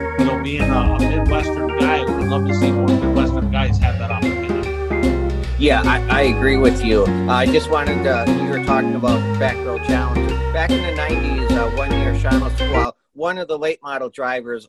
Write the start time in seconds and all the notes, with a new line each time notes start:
Already playing: D#2 A#4 C#5
0.18 D#3 A#3 C#4 G4, snare, closed hi-hat
0.46 open hi-hat
0.59 G#1 G3 C4 D#4 G#4, kick, snare, open hi-hat
0.86 kick
0.99 D#4 G#4, snare, closed hi-hat
1.26 G4, kick, open hi-hat
1.30 D#4
1.39 D#2 D#4 G4, kick, open hi-hat
1.69 G4 A#4
1.80 snare, closed hi-hat
2.07 F3 A#3 C#4 F4 G#4, open hi-hat
2.20 G2 C#4 G4, kick, open hi-hat
2.49 D4 F4
2.61 F3 A#3 C#4, snare, closed hi-hat
2.88 C4 E4, snare, ride
3.02 C2 G3 A#3 E4
3.15 snare
3.28 floor tom
3.42 high tom
3.55 floor tom
3.69 floor tom
3.82 F2, kick, crash
4.10 G#4
4.22 D#2 F4, kick, snare, hi-hat pedal, ride
4.49 F3 G#3 D#4 G4, ride
4.63 D2 G4, kick, ride
4.90 F3 G#3 D#4 F4 G4
5.03 C2, kick, snare, hi-hat pedal, ride
5.30 ride
5.43 B1, kick, ride
5.70 A4, snare
5.84 A1 F#4, kick, snare, hi-hat pedal, ride
6.10 E3 G#3 D4 F#4, ride
6.24 G#1 G#4, kick, ride
6.53 F#4
6.65 F#1, kick, snare, hi-hat pedal, ride
6.91 snare, ride
7.05 F#2 F#3 A#3 C#4 F4, kick, ride
7.46 D#2 A#4, kick, snare, hi-hat pedal, ride
7.73 ride
7.86 F2 F#3 A#3 C#4 F4 F#4, kick, ride
8.15 G#4
8.26 C3 F#3 A#3 C#4 F4, kick, snare, hi-hat pedal, ride
8.53 ride
8.57 F#4
8.67 A#2 G#3 C#4 F4, kick, ride
8.71 G#4
9.08 G#2, kick, snare, hi-hat pedal, ride
9.12 A#4
9.34 ride
9.48 D#2 G4, kick, ride
9.77 G#4
9.88 C#2, kick, snare, hi-hat pedal, ride
10.15 F3 A#3 C4 G4, ride
10.29 C2 A#4, kick, ride
10.69 D2 C5, kick, snare, hi-hat pedal, ride
10.96 ride
11.09 A#1 F3 A#3 C4 G#4, kick, ride
11.38 A#4
11.49 F1, kick, snare, hi-hat pedal, ride
11.77 G#4, ride
11.90 G1 F3 A#3 C#4 C#5, kick, ride
12.30 A#1, kick, snare, hi-hat pedal, ride
12.58 C4 C5, ride
12.71 C2 A#3 E4 G4 A#4, kick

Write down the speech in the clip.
You know, being a, a Midwestern guy, I'd love to see more Midwestern guys have that opportunity. Yeah, I, I agree with you. I just wanted to, you were talking about back row challenges. Back in the 90s, uh, one year, Sean, well, one of the late model drivers